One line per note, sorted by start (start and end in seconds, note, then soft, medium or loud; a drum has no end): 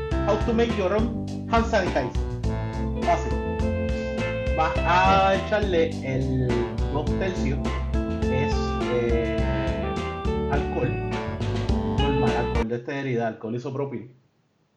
0.00 0.11 A4 loud
0.11 0.34 C2 loud
0.11 0.52 C3 medium
0.11 0.26 G3 medium
0.11 0.26 C4 medium
0.11 0.26 E4 medium
0.11 0.66 E4 medium
0.11 0.27 G4 medium
0.11 kick loud
0.11 closed hi-hat medium
0.40 0.63 D2 medium
0.40 0.70 G3 medium
0.40 0.70 C4 medium
0.40 0.70 E4 medium
0.40 0.70 F#4 medium
0.40 kick medium
0.40 snare soft
0.40 closed hi-hat medium
0.69 0.92 E2 medium
0.69 0.80 E4 medium
0.69 0.80 G4 medium
0.69 0.80 C5 medium
0.69 snare loud
0.69 closed hi-hat medium
0.98 1.57 G1 medium
0.98 1.91 G3 medium
0.98 1.91 B3 medium
0.98 1.91 D4 medium
0.98 1.91 G4 loud
0.98 kick loud
0.98 closed hi-hat medium
1.28 closed hi-hat medium
1.57 1.79 D2 medium
1.57 kick loud
1.57 closed hi-hat medium
1.72 snare soft
1.86 1.97 B1 medium
1.86 2.09 G2 medium
1.86 1.96 D4 medium
1.86 1.96 G4 medium
1.86 1.96 B4 medium
1.86 snare loud
1.86 closed hi-hat medium
2.15 2.26 B1 medium
2.15 2.38 B2 medium
2.15 kick medium
2.15 closed hi-hat medium
2.30 2.41 A#1 medium
2.30 closed hi-hat soft
2.43 2.66 A1 loud
2.43 2.84 A2 medium
2.43 3.58 E3 medium
2.43 4.73 A3 medium
2.43 2.59 A3 medium
2.43 5.59 C4 medium
2.43 2.59 C4 medium
2.43 2.59 E4 medium
2.43 2.59 A4 medium
2.43 kick medium
2.43 closed hi-hat medium
2.73 2.95 C2 medium
2.73 3.03 A3 medium
2.73 3.03 C4 medium
2.73 3.03 E4 medium
2.73 3.03 A4 medium
2.73 closed hi-hat medium
2.96 3.05 B4 medium
3.02 3.36 C2 medium
3.02 3.12 E4 medium
3.02 3.12 A4 medium
3.02 3.63 A4 medium
3.02 3.13 C5 medium
3.02 snare loud
3.02 closed hi-hat medium
3.31 3.59 A3 medium
3.31 3.59 C4 medium
3.31 3.60 E4 medium
3.31 3.60 B4 medium
3.31 kick medium
3.31 closed hi-hat medium
3.45 3.57 E2 medium
3.59 3.89 F2 medium
3.59 4.74 F3 medium
3.59 4.53 A3 medium
3.59 4.53 C4 medium
3.59 4.53 F4 medium
3.59 4.53 A4 medium
3.59 4.19 C5 medium
3.59 kick medium
3.59 closed hi-hat medium
3.89 4.11 C2 medium
3.89 kick medium
3.89 closed hi-hat medium
4.17 4.40 A1 medium
4.17 4.28 F4 medium
4.17 4.28 A4 medium
4.17 4.28 C5 medium
4.17 4.73 C5 medium
4.17 snare loud
4.17 closed hi-hat medium
4.46 4.69 C#2 medium
4.46 kick medium
4.46 closed hi-hat medium
4.62 closed hi-hat soft
4.75 4.98 C2 medium
4.75 5.17 C3 medium
4.75 5.62 E3 medium
4.75 7.05 G3 medium
4.75 4.91 G3 medium
4.75 4.91 C4 medium
4.75 4.91 E4 medium
4.75 4.91 G4 medium
4.75 5.59 E5 loud
4.75 kick loud
4.75 closed hi-hat medium
5.04 5.27 D2 medium
5.04 5.34 G3 medium
5.04 5.34 C4 medium
5.04 5.34 E4 medium
5.04 5.34 G4 medium
5.04 kick medium
5.04 snare soft
5.04 closed hi-hat medium
5.19 closed hi-hat soft
5.33 5.56 E2 medium
5.33 5.44 E4 medium
5.33 5.44 G4 medium
5.33 5.44 C5 medium
5.33 snare loud
5.33 closed hi-hat medium
5.62 6.20 G1 medium
5.62 7.06 D3 medium
5.62 6.55 G3 medium
5.62 6.55 B3 medium
5.62 7.06 B3 medium
5.62 6.55 D4 medium
5.62 6.55 G4 loud
5.62 kick loud
5.62 closed hi-hat medium
5.91 closed hi-hat medium
6.20 6.42 D2 medium
6.20 closed hi-hat medium
6.49 6.60 B1 medium
6.49 6.72 A2 medium
6.49 6.60 D4 medium
6.49 6.60 G4 medium
6.49 6.60 B4 medium
6.49 snare medium
6.49 closed hi-hat medium
6.78 6.89 B1 medium
6.78 7.01 B2 medium
6.78 kick medium
6.78 closed hi-hat medium
6.93 7.04 A#1 medium
7.06 7.29 A1 loud
7.06 7.48 A2 medium
7.06 8.22 E3 medium
7.06 7.22 A3 medium
7.06 9.36 A3 medium
7.06 7.22 C4 medium
7.06 10.22 C4 medium
7.06 7.22 E4 medium
7.06 7.22 A4 medium
7.06 kick medium
7.06 closed hi-hat medium
7.35 7.59 C2 loud
7.35 7.65 A3 medium
7.35 7.65 C4 medium
7.35 7.66 E4 medium
7.35 7.65 G4 medium
7.35 snare soft
7.35 closed hi-hat medium
7.64 7.98 C2 loud
7.64 7.75 E4 medium
7.64 7.76 A4 medium
7.64 7.76 C5 medium
7.64 snare loud
7.64 closed hi-hat medium
7.94 8.21 A3 medium
7.94 8.21 C4 medium
7.94 8.23 E4 medium
7.94 8.24 E4 medium
7.94 8.21 A4 medium
7.94 kick medium
7.94 closed hi-hat medium
8.08 8.19 E2 medium
8.08 snare soft
8.22 8.45 F2 loud
8.22 9.37 F3 medium
8.22 9.15 A3 medium
8.22 9.15 C4 medium
8.22 9.15 F4 medium
8.22 9.15 A4 medium
8.22 8.54 A4 loud
8.22 kick medium
8.22 closed hi-hat medium
8.51 8.81 C2 loud
8.51 8.83 G4 loud
8.51 kick medium
8.51 closed hi-hat medium
8.66 snare soft
8.80 9.03 A1 medium
8.80 8.91 F4 medium
8.80 9.12 F4 medium
8.80 8.91 A4 loud
8.80 8.91 C5 medium
8.80 snare medium
8.80 closed hi-hat medium
9.09 9.32 C#2 medium
9.09 9.85 E4 loud
9.09 kick medium
9.09 closed hi-hat medium
9.25 closed hi-hat soft
9.38 9.61 C2 loud
9.38 9.79 C3 medium
9.38 10.24 E3 medium
9.38 10.24 G3 medium
9.38 9.53 G3 medium
9.38 9.53 C4 medium
9.38 9.53 E4 medium
9.38 9.53 G4 medium
9.38 kick loud
9.38 closed hi-hat medium
9.67 9.90 D2 loud
9.67 9.97 G3 medium
9.67 9.97 C4 medium
9.67 9.97 E4 medium
9.67 9.97 A4 medium
9.67 kick medium
9.67 snare soft
9.67 closed hi-hat medium
9.83 10.26 G4 loud
9.96 10.18 E2 loud
9.96 10.06 E4 medium
9.96 10.07 G4 loud
9.96 10.07 C5 loud
9.96 snare loud
9.96 closed hi-hat medium
10.25 10.84 D2 loud
10.25 11.17 F#3 medium
10.25 11.67 F#3 medium
10.25 11.17 A3 medium
10.25 11.67 A3 medium
10.25 11.17 D4 medium
10.25 11.67 D4 medium
10.25 11.17 F#4 medium
10.25 10.57 A4 medium
10.25 kick medium
10.25 closed hi-hat medium
10.53 11.41 F#4 medium
10.53 kick medium
10.53 snare medium
10.82 11.16 A1 medium
11.11 11.34 A2 medium
11.11 11.21 F#4 medium
11.11 11.22 A4 medium
11.11 11.22 D5 medium
11.11 snare medium
11.26 11.37 F#1 medium
11.40 11.62 G#1 medium
11.40 11.63 B2 medium
11.40 snare loud
11.55 snare medium
11.68 11.91 G1 loud
11.68 12.10 G2 medium
11.68 12.63 G3 medium
11.68 12.63 A3 medium
11.68 12.28 A3 medium
11.68 12.63 B3 medium
11.68 12.28 B3 medium
11.68 12.28 D4 medium
11.68 12.28 G4 medium
11.68 11.76 G#4 medium
11.68 kick loud
11.68 closed hi-hat medium
11.76 12.31 A4 medium
11.98 12.20 B1 medium
11.98 12.52 A4 loud
11.98 kick loud
11.98 closed hi-hat medium
12.26 12.60 B1 loud
12.26 12.38 B2 medium
12.26 12.38 A3 medium
12.26 12.38 D4 loud
12.26 12.37 D4 medium
12.26 12.37 A4 medium
12.26 12.37 B4 loud
12.26 snare loud
12.26 closed hi-hat loud
12.55 12.63 B2 medium
12.55 12.63 A3 medium
12.55 12.63 D4 loud
12.55 12.63 B4 loud
12.55 kick medium
12.55 closed hi-hat medium